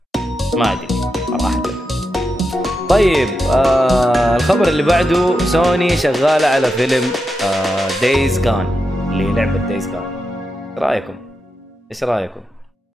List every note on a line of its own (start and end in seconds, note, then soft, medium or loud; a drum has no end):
0.14 0.34 B1 loud
0.14 4.10 F#3 medium
0.14 0.29 B3 medium
0.14 0.29 D#4 medium
0.14 2.12 D#4 medium
0.14 0.19 F#4 loud
0.14 0.29 A#4 loud
0.14 2.12 D#5 medium
0.14 0.66 A#5 medium
0.14 kick loud
0.14 snare soft
0.14 closed hi-hat medium
0.14 riser medium
0.39 0.49 F#1 medium
0.39 0.47 C#5 medium
0.39 open hi-hat medium
0.52 0.61 B3 medium
0.52 0.61 D#4 medium
0.52 0.61 A#4 loud
0.52 closed hi-hat soft
0.64 0.74 B1 medium
0.64 0.72 F#5 medium
0.64 1.11 B5 medium
0.64 kick loud
0.64 snare soft
0.64 closed hi-hat medium
0.89 1.09 B1 loud
0.89 0.94 F#3 loud
0.89 0.99 B3 medium
0.89 0.99 D#4 medium
0.89 0.99 A#4 medium
0.89 open hi-hat loud
1.03 1.09 F#5 medium
1.03 closed hi-hat medium
1.14 1.24 B1 medium
1.14 1.22 A#4 loud
1.14 1.66 B5 medium
1.14 kick loud
1.14 snare soft
1.14 closed hi-hat medium
1.27 1.62 A#3 medium
1.27 1.62 B3 medium
1.27 1.62 D#4 medium
1.27 1.34 F#4 medium
1.27 closed hi-hat soft
1.39 1.59 B1 medium
1.39 open hi-hat loud
1.53 closed hi-hat medium
1.64 1.74 B1 medium
1.64 1.74 B3 medium
1.64 1.74 D#4 medium
1.64 1.69 F#4 loud
1.64 1.74 A#4 medium
1.64 2.00 D#6 medium
1.64 kick loud
1.64 snare medium
1.64 closed hi-hat medium
1.89 1.99 B1 medium
1.89 1.97 C#5 medium
1.89 open hi-hat loud
2.03 closed hi-hat medium
2.14 2.34 F#1 loud
2.14 4.12 C#4 medium
2.14 2.29 F4 medium
2.14 2.29 F#4 medium
2.14 2.29 A#4 loud
2.14 4.12 C#5 medium
2.14 4.12 F5 medium
2.14 2.22 F#5 loud
2.14 2.61 A#5 medium
2.14 kick loud
2.14 snare medium
2.14 closed hi-hat medium
2.39 2.49 C#2 medium
2.39 2.44 F#3 loud
2.39 open hi-hat loud
2.53 2.61 F4 medium
2.53 2.61 F#4 medium
2.53 2.61 A#4 loud
2.53 2.59 F#5 medium
2.53 closed hi-hat soft
2.64 2.74 F#1 medium
2.64 2.72 A#4 loud
2.64 3.16 C#6 loud
2.64 3.16 C#6 medium
2.64 kick loud
2.64 snare medium
2.64 closed hi-hat medium
2.78 2.84 F#4 medium
2.89 3.09 F#1 loud
2.89 2.99 F4 medium
2.89 2.99 F#4 medium
2.89 2.99 A#4 medium
2.89 open hi-hat loud
3.03 closed hi-hat medium
3.14 3.24 F#1 medium
3.14 3.19 F#4 loud
3.14 3.66 A#5 medium
3.14 kick loud
3.14 snare medium
3.14 closed hi-hat medium
3.27 3.62 F4 medium
3.27 3.62 F#4 medium
3.27 3.62 A#4 medium
3.27 closed hi-hat soft
3.39 3.59 F#1 medium
3.39 3.47 C#5 medium
3.39 open hi-hat loud
3.53 closed hi-hat medium
3.64 3.75 F#1 medium
3.64 3.74 F4 medium
3.64 3.74 F#4 medium
3.64 3.74 A#4 medium
3.64 3.72 F#5 loud
3.64 4.00 C#6 loud
3.64 4.00 C#6 medium
3.64 kick loud
3.64 snare medium
3.64 closed hi-hat medium
3.89 3.99 F#1 medium
3.89 3.94 F#3 loud
3.89 open hi-hat loud
4.03 4.09 F#5 medium
4.03 closed hi-hat medium
4.14 4.34 G#1 loud
4.14 6.12 G#3 medium
4.14 4.29 B3 medium
4.14 6.12 B3 medium
4.14 6.12 D#4 medium
4.14 4.29 G#4 medium
4.14 6.12 G#4 medium
4.14 4.29 A#4 loud
4.14 6.12 A#4 medium
4.14 4.22 A#4 loud
4.14 4.61 G#6 loud
4.14 kick loud
4.14 snare medium
4.14 closed hi-hat medium
4.28 4.34 F#4 medium
4.39 4.49 D#2 loud
4.39 snare medium
4.39 open hi-hat loud
4.52 4.61 B3 loud
4.52 4.61 G#4 medium
4.52 4.61 A#4 loud
4.52 closed hi-hat soft
4.64 4.74 G#1 medium
4.64 4.69 F#4 loud
4.64 4.90 F6 loud
4.64 kick loud
4.64 snare medium
4.64 closed hi-hat medium
4.89 5.09 G#1 loud
4.89 4.99 B3 medium
4.89 4.99 G#4 medium
4.89 4.99 A#4 medium
4.89 4.97 C#5 medium
4.89 5.13 D#6 loud
4.89 snare medium
4.89 open hi-hat loud
5.03 closed hi-hat soft
5.14 5.24 G#1 medium
5.14 5.22 F#5 loud
5.14 5.85 D#6 medium
5.14 5.86 D#6 medium
5.14 kick loud
5.14 snare medium
5.14 closed hi-hat medium
5.27 5.61 B3 medium
5.27 5.62 G#4 medium
5.27 5.62 A#4 medium
5.27 closed hi-hat soft
5.39 5.59 G#1 medium
5.39 5.44 F#3 loud
5.39 snare medium
5.39 open hi-hat loud
5.52 5.59 F#5 medium
5.52 closed hi-hat medium
5.64 5.74 G#1 medium
5.64 5.74 B3 medium
5.64 5.74 G#4 medium
5.64 5.74 A#4 medium
5.64 5.72 A#4 loud
5.64 kick loud
5.64 snare medium
5.64 closed hi-hat medium
5.78 5.84 F#4 medium
5.89 5.99 G#1 medium
5.89 snare medium
5.89 open hi-hat loud
6.02 closed hi-hat medium
6.14 kick loud
6.14 snare medium
6.14 closed hi-hat medium
6.27 snare medium
6.39 snare loud
6.39 open hi-hat loud
6.52 snare medium
6.52 closed hi-hat soft
6.64 kick loud
6.64 snare loud
6.64 closed hi-hat medium
6.77 snare medium
6.89 snare loud
6.89 open hi-hat loud
7.02 snare medium
7.02 closed hi-hat medium
7.14 kick loud
7.14 snare loud
7.14 closed hi-hat medium
7.27 snare medium
7.27 closed hi-hat soft
7.39 snare loud
7.39 open hi-hat loud
7.52 snare medium
7.52 closed hi-hat medium
7.64 kick loud
7.64 snare loud
7.64 closed hi-hat medium
7.77 snare loud
7.89 snare loud
7.89 open hi-hat loud
8.03 snare loud
8.03 closed hi-hat medium
8.14 9.60 F#1 loud
8.14 12.14 F#3 medium
8.14 12.14 A#3 medium
8.14 12.14 C#4 medium
8.14 12.14 F4 medium
8.14 12.14 F#4 medium
8.14 8.38 F#4 loud
8.14 12.14 A#4 medium
8.14 12.14 C#5 medium
8.14 12.14 F5 medium
8.14 12.14 A#5 medium
8.14 snare loud
8.14 clap medium
8.14 impact medium